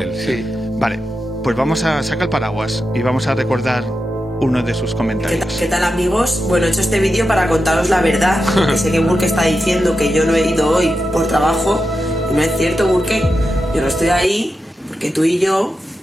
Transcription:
Already playing: synth drone A1 A2, bronze metallophone A3, ambient pad E4 A4 C5
6.79 bronze metallophone A4
6.94 synth texture E5
7.58 bronze metallophone G4
8.00 bronze metallophone G3
8.63 ambient pad B4
13.23 impact

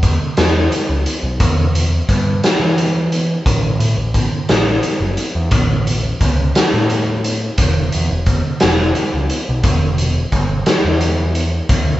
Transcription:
Already playing: picked electric bass E2
0.03 kick, closed hi-hat
0.37 picked electric bass E2, snare, closed hi-hat
0.72 closed hi-hat
0.89 picked electric bass C#2
1.06 closed hi-hat
1.23 picked electric bass B1
1.40 picked electric bass E2, kick, closed hi-hat
1.75 closed hi-hat
2.09 picked electric bass G2, kick, closed hi-hat
2.44 snare, closed hi-hat
2.60 picked electric bass E3
2.78 closed hi-hat
3.12 closed hi-hat
3.45 picked electric bass A1, kick, closed hi-hat
3.79 picked electric bass A2, closed hi-hat
3.97 picked electric bass A1
4.14 kick, closed hi-hat
4.49 picked electric bass A1, snare, closed hi-hat
4.83 closed hi-hat
5.00 picked electric bass F#1
5.17 closed hi-hat
5.35 picked electric bass E2
5.51 picked electric bass A1, kick, closed hi-hat
5.87 closed hi-hat
6.20 picked electric bass C#2, kick, closed hi-hat
6.55 snare, closed hi-hat
6.74 picked electric bass A2
6.90 closed hi-hat
7.24 closed hi-hat
7.57 picked electric bass E1, kick, closed hi-hat
7.92 picked electric bass E2, closed hi-hat
8.11 picked electric bass E1
8.26 kick, closed hi-hat
8.60 picked electric bass E1, snare, closed hi-hat
8.95 closed hi-hat
9.14 picked electric bass C#2
9.30 closed hi-hat
9.49 picked electric bass B1
9.63 picked electric bass E1, kick, closed hi-hat
9.98 closed hi-hat
10.32 picked electric bass G1, kick, closed hi-hat
10.66 snare, closed hi-hat
10.84 picked electric bass E2
11.01 closed hi-hat
11.35 closed hi-hat
11.69 picked electric bass D2, kick, closed hi-hat

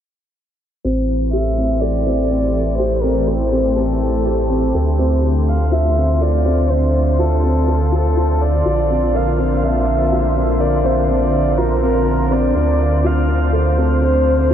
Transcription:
0.84 sub bass A1, analog synth pad E3, felt piano C4
1.13 analog synth pad A3
1.18 analog synth pad C5
1.32 felt piano G4, violin E5
1.40 analog synth pad G4
1.58 felt piano C4
1.80 felt piano A4, violin D5
2.07 felt piano C4
2.31 felt piano C4
2.78 felt piano G4, violin C5
3.02 felt piano C4, violin A#4
3.28 felt piano A4, violin C5
3.52 felt piano C4
3.76 felt piano C4, violin A4
4.26 felt piano G4
4.50 felt piano C4
4.74 sub bass D2, analog synth pad D3, felt piano A4
4.99 felt piano C4
5.23 felt piano C4
5.49 analog synth pad F4, violin F5
5.72 felt piano F4, violin E5
5.97 felt piano C4
6.21 felt piano A4, violin D5
6.46 felt piano C4
6.70 felt piano C4, violin C5
7.19 felt piano F4, violin A4
7.43 felt piano C4
7.68 felt piano A4
7.92 felt piano F4, violin A4
8.17 felt piano F4
8.42 violin D5
8.65 sub bass A#1, felt piano F4
8.81 analog synth pad A#3
8.90 felt piano C4
9.14 felt piano A#4, violin F5
9.39 felt piano C4
9.63 felt piano C4, violin E5
10.12 felt piano F4
10.36 felt piano C4
10.60 felt piano A#4, violin D5
10.84 felt piano C4, violin C5
11.08 felt piano C4, violin D5
11.58 felt piano F4, violin A#4
11.82 felt piano C4, violin A#4
12.07 felt piano A#4
12.31 felt piano C4, violin D5
12.55 sub bass D2, felt piano C4
12.96 analog synth pad A3
13.04 felt piano F4, violin F5
13.28 felt piano C4
13.53 felt piano A4, violin C5
13.78 felt piano C4
14.02 felt piano C4
14.50 felt piano F4

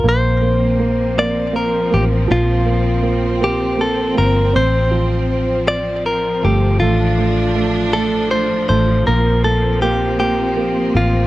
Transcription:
0.04 fingered electric bass A#1, string section F3 A#3 C4, upright piano A#3
0.09 clean electric guitar C5
0.41 upright piano A#3
0.79 upright piano A#3
1.18 upright piano A#3, clean electric guitar D5
1.53 upright piano A#3, clean electric guitar A#4
1.90 fingered electric bass A1, upright piano A#3, clean electric guitar G4
2.28 fingered electric bass A#1, upright piano F3, clean electric guitar F4
2.66 upright piano A#3
3.02 upright piano A#3
3.41 upright piano A#3, clean electric guitar G4
3.77 upright piano A#3, clean electric guitar A4
4.15 fingered electric bass G1, upright piano A#3, clean electric guitar A#4
4.53 fingered electric bass A1, string section F3, upright piano C4, clean electric guitar C5
4.91 upright piano F3
5.68 clean electric guitar D5
6.06 clean electric guitar A#4
6.43 fingered electric bass G1, upright piano A3, clean electric guitar G4
6.80 fingered electric bass A1, upright piano A3, string section D4, clean electric guitar F4
7.18 upright piano A3
7.55 upright piano A3
7.93 upright piano A3, clean electric guitar A4
8.31 upright piano A3, clean electric guitar C5
8.69 fingered electric bass A1, upright piano A3, clean electric guitar C5
9.07 fingered electric bass A#1, upright piano A#3, string section A#3 C4, clean electric guitar A#4
9.44 upright piano A#3, clean electric guitar A4
9.82 upright piano A#3, clean electric guitar G4
10.20 upright piano A#3, clean electric guitar G4
10.57 upright piano A#3
10.95 fingered electric bass A1, upright piano A#3, clean electric guitar F4

